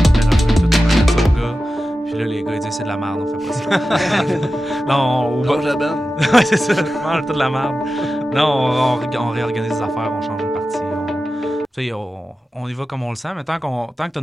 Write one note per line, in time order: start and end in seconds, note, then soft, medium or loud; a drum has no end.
0.00 0.05 D4 medium
0.00 0.39 A4 medium
0.05 0.55 D1 loud
0.05 0.38 D4 medium
0.05 kick loud
0.05 closed hi-hat medium
0.15 snare medium
0.22 closed hi-hat soft
0.32 kick loud
0.32 snare medium
0.39 0.72 A4 medium
0.39 closed hi-hat medium
0.49 snare medium
0.56 1.27 A1 loud
0.56 kick medium
0.56 closed hi-hat soft
0.74 0.90 D4 medium
0.74 clap loud
0.74 snare medium
0.74 closed hi-hat medium
0.91 clap medium
0.91 snare soft
0.91 closed hi-hat soft
0.94 snare medium
0.97 snare medium
1.01 kick medium
1.08 1.24 F4 medium
1.08 snare medium
1.08 closed hi-hat medium
1.18 snare medium
1.25 1.41 F1 loud
1.25 kick loud
1.43 1.58 D4 medium
1.43 closed hi-hat medium
1.60 1.71 D4 medium
1.77 2.10 D4 medium
1.77 closed hi-hat medium
2.12 2.45 A4 medium
2.12 closed hi-hat medium
2.29 closed hi-hat soft
2.46 2.62 D4 medium
2.46 closed hi-hat medium
2.63 2.74 D4 medium
2.81 3.14 D4 medium
2.81 closed hi-hat medium
3.15 3.48 A4 medium
3.15 closed hi-hat medium
3.49 3.65 D4 medium
3.49 closed hi-hat medium
3.67 3.78 D4 medium
3.67 closed hi-hat soft
3.84 4.17 D4 medium
3.84 closed hi-hat medium
4.18 4.51 A4 medium
4.18 closed hi-hat medium
4.53 4.69 D4 medium
4.53 closed hi-hat medium
4.70 4.81 D4 medium
4.87 5.20 D4 medium
4.87 closed hi-hat medium
5.05 closed hi-hat soft
5.22 5.55 A4 medium
5.22 closed hi-hat medium
5.56 5.72 D4 medium
5.56 closed hi-hat medium
5.74 5.85 D4 medium
5.91 6.24 D4 medium
5.91 closed hi-hat medium
6.25 6.58 A4 medium
6.25 closed hi-hat medium
6.43 closed hi-hat soft
6.49 closed hi-hat soft
6.54 closed hi-hat soft
6.60 6.76 D4 medium
6.60 closed hi-hat medium
6.77 6.88 D4 medium
6.94 7.27 D4 medium
6.94 closed hi-hat medium
7.29 7.62 A4 medium
7.29 closed hi-hat medium
7.63 7.79 D4 medium
7.63 closed hi-hat medium
7.81 7.92 D4 medium
7.81 closed hi-hat soft
7.98 8.31 D4 medium
7.98 closed hi-hat medium
8.32 8.65 A4 medium
8.32 closed hi-hat medium
8.67 8.83 D4 medium
8.67 closed hi-hat medium
8.84 8.95 D4 medium
9.01 9.34 D4 medium
9.01 closed hi-hat medium
9.19 closed hi-hat soft
9.36 9.69 A4 medium
9.36 closed hi-hat medium
9.70 9.86 D4 medium
9.70 closed hi-hat medium
9.88 9.98 D4 medium
10.05 10.38 D4 medium
10.05 closed hi-hat medium
10.39 10.72 A4 medium
10.39 closed hi-hat medium
10.56 closed hi-hat soft
10.74 10.90 D4 medium
10.74 closed hi-hat medium
10.91 11.02 D4 medium
11.08 11.41 D4 medium
11.08 closed hi-hat medium
11.25 closed hi-hat soft
11.43 11.65 A4 medium
11.43 closed hi-hat medium
11.60 closed hi-hat soft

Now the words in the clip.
couplet refrain tout, puis on amène ça aux gars. Puis là, les gars, ils disent c'est de la merde, on fait pas ça. non, on, Lâche la band. ouais, c'est ça, mange toute la merde. Non, on, on, ré- on réorganise des affaires, on change une partie, on... On, on y va comme on le sent, mais tant, qu'on, tant que tu as